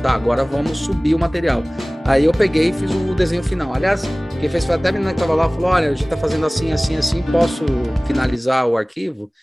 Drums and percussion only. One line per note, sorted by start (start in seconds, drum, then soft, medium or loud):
0.09 kick loud
0.09 closed hi-hat medium
0.24 closed hi-hat soft
0.37 closed hi-hat medium
0.52 closed hi-hat soft
0.66 snare loud
0.92 kick medium
0.92 closed hi-hat medium
1.08 closed hi-hat medium
1.21 kick medium
1.21 closed hi-hat medium
1.49 kick medium
1.49 closed hi-hat medium
1.65 closed hi-hat soft
1.79 snare medium
2.06 kick medium
2.06 closed hi-hat medium
2.21 closed hi-hat soft
2.34 kick loud
2.34 closed hi-hat medium
2.50 closed hi-hat soft
2.62 closed hi-hat medium
2.77 closed hi-hat medium
2.91 snare loud
3.18 kick medium
3.18 closed hi-hat medium
3.34 closed hi-hat soft
3.46 kick medium
3.46 closed hi-hat medium
3.62 closed hi-hat soft
3.74 kick medium
3.74 closed hi-hat medium
3.90 closed hi-hat medium
4.03 snare medium
4.30 closed hi-hat medium
4.46 closed hi-hat soft
4.59 kick loud
4.59 closed hi-hat medium
4.74 closed hi-hat soft
4.87 closed hi-hat medium
5.03 closed hi-hat medium
5.18 snare loud
5.43 kick medium
5.43 closed hi-hat medium
5.60 closed hi-hat soft
5.72 kick medium
5.72 closed hi-hat medium
6.00 kick medium
6.00 closed hi-hat medium
6.16 closed hi-hat medium
6.29 snare soft
6.56 mid tom medium
6.72 floor tom medium
6.84 kick loud
6.84 crash loud
7.12 kick loud
7.12 ride medium
7.41 snare loud
7.41 ride medium
7.67 kick medium
7.67 ride medium
7.84 ride soft
7.96 kick medium
7.96 ride medium
8.14 snare soft
8.23 kick loud
8.23 ride medium